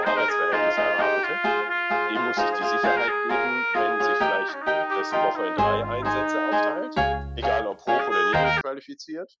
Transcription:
0.04 D#4 G#4 C5 D#5
0.17 A#4
0.29 G#4
0.52 D#4 F4 G#4 C5 D#5
0.77 D#4 G#4 C5 D#5
0.98 D#4 G4 G#4 C5 D#5
1.23 F4
1.44 F4 G#4 C5 F5
1.69 F4
1.90 F4 G#4 C5 F5
2.15 F4 G#4 C5 F5
2.37 D#4 F4 G#4 C5 F5
2.51 G#4
2.61 F4 G#4 C5 F5
2.83 F4 G#4 C5 C#5 F5
2.97 A#4
3.08 G#4
3.29 F4 G#4 A#4 C#5 F5
3.75 F4 G#4 C#5 F5
4.00 F4 G#4 C#5 F5
4.20 G4 A#4 D#5 G5
4.49 D#4
4.53 C#4
4.61 D#4
4.66 G4 A#4 D#5 G5
4.90 G4
5.12 F4 G4 A#4 D#5 G5
5.36 D#4
5.58 G#1 C4 G#4 C5 D#5 G#5
5.83 F4
6.02 D#4 G#4 C5 D#5 G#5
6.52 G#4 C5 D#5 G#5
6.96 C#2 G#4 C#5 F5 G#5
7.42 G#4 C#5 F5 G#5
7.87 C#4 G#4 C#5 F5 G#5
8.00 G#4
8.10 G#4
8.33 D#2 A#4 C5 D#5 F5 G5
8.44 A#4
8.58 G4

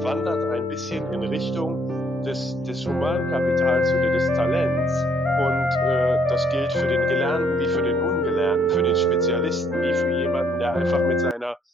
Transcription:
Already playing: G2 D4 E4 A4
0.91 C2
1.89 D4 G4
2.86 F2 C5
3.81 C3
4.29 D5
4.78 D#5
5.26 F5
5.76 D#5
6.25 D5
6.75 F2 C5
7.24 A#4
7.74 D4 G4
8.23 A4
8.73 F2
9.21 A#4
9.71 D4 F4 C5
10.25 D5
10.75 F2 C5

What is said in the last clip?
wandert ein bisschen in Richtung des, des Humankapitals oder des Talents. Und äh, das gilt für den Gelernten wie für den Ungelernten, für den Spezialisten wie für jemanden, der einfach mit seiner